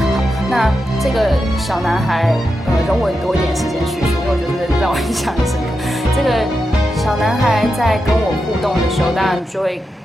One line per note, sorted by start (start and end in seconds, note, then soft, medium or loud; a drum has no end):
0.00 0.36 C2 medium
0.00 0.12 G3 medium
0.00 0.12 E4 medium
0.00 0.18 G4 medium
0.00 0.17 E5 medium
0.00 0.18 C6 medium
0.18 0.42 E4 medium
0.18 0.41 C5 soft
0.18 0.41 G5 medium
0.41 0.81 C2 medium
0.41 0.82 C2 medium
0.41 0.64 G4 medium
0.41 0.64 E5 medium
0.41 0.64 C6 medium
0.65 0.87 E4 medium
0.65 0.87 C5 soft
0.65 0.87 G5 soft
0.65 taiko medium
0.86 1.26 C2 medium
0.86 1.27 C2 medium
0.86 1.08 G4 soft
0.86 1.07 E5 medium
0.86 1.08 C6 medium
1.09 1.32 E4 soft
1.09 1.32 C5 soft
1.09 1.32 G5 soft
1.32 1.72 A1 medium
1.32 1.72 A2 medium
1.32 1.48 A3 medium
1.32 1.48 C#4 medium
1.32 1.53 C#4 medium
1.32 1.53 C#5 soft
1.32 1.53 C#6 medium
1.32 taiko medium
1.54 1.77 E4 soft
1.54 1.77 E5 soft
1.54 1.78 A5 soft
1.77 2.17 A1 medium
1.77 2.17 A2 medium
1.77 2.00 C#4 soft
1.77 2.00 C#5 soft
1.77 2.01 C#6 soft
2.00 2.22 E4 soft
2.00 2.22 E5 soft
2.00 2.23 A5 soft
2.00 taiko mid medium
2.22 2.62 A#1 soft
2.22 2.62 A#2 medium
2.22 2.39 G#3 soft
2.22 2.39 D4 soft
2.22 2.43 F4 soft
2.22 2.44 A#4 soft
2.22 2.45 A#5 soft
2.22 taiko low-mid medium
2.45 2.67 D4 soft
2.45 2.68 G#4 soft
2.45 2.68 G#5 soft
2.45 taiko low medium
2.67 2.76 D#2 medium
2.67 2.75 D#3 medium
2.67 3.31 D#3 medium
2.67 3.99 F#3 medium
2.67 2.88 D#4 medium
2.67 5.35 F4 medium
2.67 2.89 F#4 medium
2.67 5.34 F5 soft
2.67 taiko medium
2.90 2.98 D#2 soft
2.90 2.98 D#3 soft
2.90 2.98 D#4 soft
2.90 3.00 F4 soft
3.12 3.21 D#2 soft
3.12 3.20 D#3 soft
3.12 3.21 D#4 soft
3.12 3.21 F#4 soft
3.34 3.43 D#2 medium
3.34 3.42 D#3 medium
3.34 3.56 D#4 soft
3.34 3.56 F#4 medium
3.34 taiko medium
3.57 3.66 D#2 soft
3.57 3.65 D#3 soft
3.57 3.66 D#4 soft
3.57 3.66 F4 soft
3.79 3.88 D#2 soft
3.79 3.87 D#3 soft
3.79 3.88 D#4 soft
3.79 3.88 F#4 medium
4.02 4.10 C#2 medium
4.02 4.10 C#3 medium
4.02 5.38 G#3 medium
4.02 4.24 F4 medium
4.02 4.23 G#4 medium
4.02 taiko loud
4.25 4.33 C#2 soft
4.25 4.33 C#3 soft
4.25 4.33 F4 soft
4.25 4.33 F#4 soft
4.47 4.56 C#2 soft
4.47 4.55 C#3 soft
4.47 4.57 F4 soft
4.47 4.55 G#4 soft
4.69 4.79 C#2 medium
4.69 4.77 C#3 medium
4.69 4.91 F4 medium
4.69 4.91 G#4 medium
4.69 taiko medium
4.92 5.01 C#2 soft
4.92 5.00 C#3 medium
4.92 5.00 F4 soft
4.92 5.01 F#4 medium
5.15 5.24 C#2 medium
5.15 5.23 C#3 soft
5.15 5.23 F4 soft
5.15 5.23 G#4 soft
5.37 5.46 B1 medium
5.37 5.46 B2 medium
5.37 6.71 F#3 medium
5.37 5.59 D#4 medium
5.37 6.71 D#4 medium
5.37 5.59 B4 medium
5.37 6.71 F#5 medium
5.37 taiko medium
5.60 5.68 B1 soft
5.60 5.68 B2 medium
5.60 5.69 D#4 soft
5.60 5.69 A#4 soft
5.82 5.90 B1 medium
5.82 5.91 B2 medium
5.82 5.90 D#4 soft
5.82 5.91 B4 medium
6.05 6.14 B1 medium
6.05 6.13 B2 medium
6.05 6.27 D#4 medium
6.05 6.26 B4 medium
6.05 taiko medium
6.28 6.36 B1 medium
6.28 6.36 B2 medium
6.28 6.36 D#4 medium
6.28 6.36 A#4 medium
6.50 6.58 B1 medium
6.50 6.59 B2 medium
6.50 6.58 D#4 medium
6.50 6.59 B4 medium
6.72 6.80 G#1 medium
6.72 6.82 G#2 medium
6.72 8.06 G#3 medium
6.72 8.06 C4 medium
6.72 6.94 D#4 medium
6.72 6.94 C5 medium
6.72 8.09 G#5 medium
6.72 taiko loud
6.95 7.03 G#1 medium
6.95 7.04 G#2 medium
6.95 7.03 D#4 medium
6.95 7.04 A#4 medium
6.95 taiko mid soft
7.17 7.26 G#1 medium
7.17 7.25 G#2 medium
7.17 7.26 D#4 medium
7.17 7.27 C5 soft
7.40 7.48 G#1 medium
7.40 7.48 G#2 medium
7.40 7.61 D#4 medium
7.40 7.62 C5 medium
7.40 taiko low-mid medium
7.62 7.71 G#1 medium
7.62 7.71 G#2 medium
7.62 7.70 D#4 medium
7.62 7.72 A#4 soft
7.62 taiko high medium
7.84 7.93 G#1 medium
7.84 7.93 G#2 medium
7.84 7.93 D#4 medium
7.84 7.92 C5 medium
7.84 taiko low medium
8.07 8.16 D#2 medium
8.07 8.15 D#3 medium
8.07 9.40 F3 medium
8.07 9.40 F#3 medium
8.07 8.28 F4 medium
8.07 8.29 A#4 medium
8.07 9.40 F#5 medium
8.07 taiko medium
8.30 8.39 D#2 medium
8.30 8.38 D#3 medium
8.30 8.38 F4 soft
8.30 8.38 G#4 soft
8.30 taiko mid soft
8.52 8.61 D#2 medium
8.52 8.61 D#3 medium
8.52 8.60 F4 medium
8.52 8.61 A#4 medium
8.75 8.84 D#2 medium
8.75 8.83 D#3 medium
8.75 8.97 F4 medium
8.75 8.97 A#4 medium
8.75 taiko medium
8.97 9.06 D#2 medium
8.97 9.06 D#3 medium
8.97 9.06 F4 medium
8.97 9.07 G#4 medium
8.97 taiko mid medium
9.20 9.29 D#2 medium
9.20 9.29 D#3 medium
9.20 9.28 F4 medium
9.20 9.29 A#4 medium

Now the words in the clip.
好，那这个小男孩，呃，容我多一点时间叙述，因为我觉得让我印象很深刻。这个小男孩在跟我互动的时候，当然就会